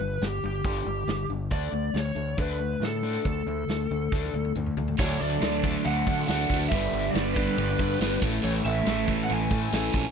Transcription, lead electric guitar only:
Already playing: B4
0.24 G4
0.46 G4
1.52 D5
1.98 C#5
2.40 B4
2.85 A4
3.28 A4
5.00 C#5
5.21 D5
5.86 F#5
6.28 F#5
6.69 E5
7.11 D5
7.34 B4
8.45 C#5
8.65 E5
9.24 F#5
9.32 G#5
9.75 G#5

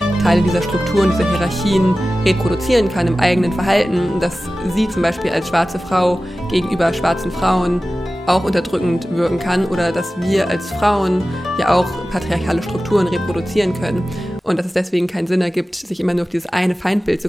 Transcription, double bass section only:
0.01 G#1
0.49 F1
0.98 D2
1.47 E1
1.97 A1
2.47 C2
2.97 B1
3.47 C2
3.96 D2
4.45 F1
4.93 E1
5.41 F1
5.90 G1
6.38 A1
6.86 C2
7.34 B1
7.82 C2
8.31 D2
8.79 B1
9.27 C2
9.75 A1
10.23 F1
10.71 D2
11.20 E1
11.69 C2
12.17 D#2
12.66 E1
13.14 F#1
13.65 E1
14.15 C2

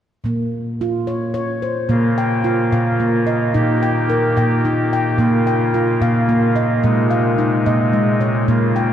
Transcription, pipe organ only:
1.90 C#3 A#3 F4
3.54 D#3 A#3 G4
5.20 C#3 F4
6.84 C3 G#3 D#4
8.49 C#3 A#3 F4

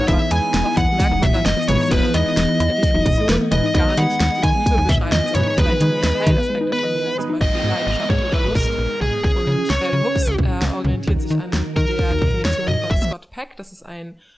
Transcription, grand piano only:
0.08 B3 D#4 E4 G#4 B4
0.31 B3 D#4 E4 G#4 B4
1.68 B3 D#4 E4 G#4 B4
1.91 B3 D#4 E4 G#4 B4
2.14 B3 D#4 E4 G#4 B4
3.52 B3 D#4 E4 G#4 B4
3.75 G#3 B3 D#4 G#4 B4
3.97 G#3 B3 D#4 G#4 B4
5.35 G#3 B3 D#4 G#4 B4
5.58 G#3 B3 D#4 G#4 B4
5.81 G#3 B3 D#4 G#4 B4
7.18 G#3 B3 D#4 G#4 B4

